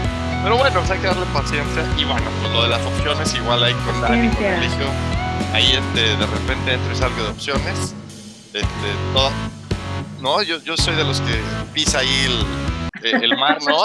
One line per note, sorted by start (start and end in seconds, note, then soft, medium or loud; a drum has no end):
0.04 0.28 E1 medium
0.04 0.55 E2 medium
0.04 0.56 B2 medium
0.04 0.56 E3 medium
0.04 0.32 E5 loud
0.04 kick loud
0.04 open hi-hat medium
0.32 0.56 E1 medium
0.32 1.35 F#5 loud
0.57 1.08 E1 medium
0.57 0.83 E2 medium
0.57 0.83 B2 loud
0.57 0.83 E3 medium
0.57 open hi-hat medium
0.84 1.09 E2 medium
0.84 1.09 B2 medium
0.84 1.10 E3 medium
0.84 kick medium
1.11 1.61 B1 medium
1.11 1.62 B2 loud
1.11 1.62 F#3 loud
1.11 1.63 B3 loud
1.11 snare loud
1.11 open hi-hat medium
1.38 kick medium
1.52 snare soft
1.63 1.89 B1 medium
1.63 1.89 B2 medium
1.63 1.90 F#3 loud
1.63 1.90 B3 medium
1.63 open hi-hat medium
1.90 2.16 E1 medium
1.90 2.16 B2 medium
1.90 2.17 F#3 medium
1.90 2.17 B3 medium
1.90 kick medium
2.17 2.43 F#1 loud
2.17 2.69 F#2 medium
2.17 2.70 C#3 loud
2.17 2.70 F#3 loud
2.17 kick medium
2.17 crash loud
2.45 2.70 F#1 medium
2.45 2.99 C#5 medium
2.70 2.97 F#1 medium
2.70 2.97 F#2 medium
2.70 2.97 C#3 medium
2.70 2.98 F#3 loud
2.70 open hi-hat medium
2.98 3.24 F#1 medium
2.98 3.24 F#2 medium
2.98 3.24 C#3 medium
2.98 3.23 F#3 loud
2.98 3.76 D#5 loud
2.98 kick medium
3.24 3.49 B1 medium
3.24 3.77 B2 medium
3.24 3.78 F#3 medium
3.24 3.79 B3 loud
3.24 snare loud
3.24 open hi-hat medium
3.49 3.76 B1 medium
3.66 snare soft
3.76 4.04 B1 medium
3.76 4.04 B2 medium
3.76 4.05 F#3 loud
3.76 4.05 B3 medium
3.76 4.10 C#5 loud
3.76 open hi-hat medium
4.05 4.33 B1 medium
4.05 4.31 B2 medium
4.05 4.32 F#3 medium
4.05 4.32 B3 loud
4.05 4.31 F#5 medium
4.32 4.58 E1 medium
4.32 4.84 E2 medium
4.32 4.85 B2 medium
4.32 4.85 E3 loud
4.32 4.74 G#5 loud
4.32 kick medium
4.32 open hi-hat soft
4.60 4.85 E1 medium
4.72 5.15 E5 loud
4.85 5.37 E1 loud
4.85 5.12 E2 medium
4.85 5.13 B2 medium
4.85 5.13 E3 medium
4.85 open hi-hat medium
5.12 5.39 E2 medium
5.12 5.39 B2 medium
5.12 5.39 E3 medium
5.12 6.16 F#5 loud
5.12 kick medium
5.39 5.91 F#1 medium
5.39 5.93 F#2 medium
5.39 5.93 C#3 loud
5.39 5.93 F#3 loud
5.39 snare loud
5.39 open hi-hat medium
5.67 kick medium
5.81 snare soft
5.94 6.19 F#1 medium
5.94 6.19 F#2 medium
5.94 6.20 C#3 medium
5.94 6.21 F#3 medium
5.94 snare medium
6.21 6.46 E1 medium
6.21 6.46 F#2 medium
6.21 6.47 C#3 medium
6.21 6.47 F#3 medium
6.21 snare medium
6.35 snare medium
6.47 6.98 F#1 medium
6.47 7.01 F#2 medium
6.47 7.01 C#3 medium
6.47 7.01 F#3 loud
6.47 kick medium
6.47 open hi-hat medium
7.01 7.27 A1 medium
7.01 7.28 A2 medium
7.01 7.28 E3 medium
7.01 7.28 A3 medium
7.01 kick loud
7.01 open hi-hat medium
7.27 muted overdriven electric guitar stroke medium
7.27 muted distorted electric guitar stroke medium
7.27 muted picked electric bass stroke soft
7.53 7.81 F#1 medium
7.53 7.81 F#2 medium
7.53 7.81 C#3 medium
7.53 7.81 F#3 medium
7.53 kick loud
7.53 snare loud
7.53 open hi-hat soft
8.10 open hi-hat medium
8.62 9.14 F#1 medium
8.62 9.16 F#2 medium
8.62 9.16 C#3 medium
8.62 9.16 F#3 medium
8.62 kick medium
8.62 open hi-hat soft
8.78 snare soft
9.17 9.42 A1 medium
9.17 9.43 A2 medium
9.17 9.44 E3 medium
9.17 9.44 A3 medium
9.17 kick loud
9.17 open hi-hat medium
9.44 muted picked electric bass stroke soft
9.44 muted distorted electric guitar stroke medium
9.44 muted overdriven electric guitar stroke soft
9.71 9.96 F#1 medium
9.71 9.97 F#2 medium
9.71 9.98 C#3 loud
9.71 9.98 F#3 medium
9.71 kick loud
9.71 snare loud
9.71 open hi-hat medium
10.26 open hi-hat medium
10.79 11.29 F#1 loud
10.79 11.32 F#2 medium
10.79 11.32 C#3 medium
10.79 11.33 F#3 medium
10.79 kick medium
10.79 crash medium
11.33 11.58 A1 loud
11.33 11.59 A2 medium
11.33 11.59 E3 medium
11.33 11.60 A3 loud
11.33 kick loud
11.33 open hi-hat medium
11.59 muted picked electric bass stroke soft
11.59 muted overdriven electric guitar stroke medium
11.59 muted distorted electric guitar stroke medium
11.87 12.38 A1 medium
11.87 12.39 A2 medium
11.87 12.39 E3 medium
11.87 12.40 A3 loud
11.87 kick loud
11.87 snare loud
11.87 open hi-hat medium
12.39 12.66 C#2 medium
12.39 12.65 C#3 medium
12.39 12.66 G#3 medium
12.39 12.67 C#4 medium
12.39 kick loud
12.39 open hi-hat medium
12.65 12.89 E2 medium
12.65 12.89 E3 loud
12.65 12.89 B3 medium
12.65 12.89 E4 medium
12.65 kick medium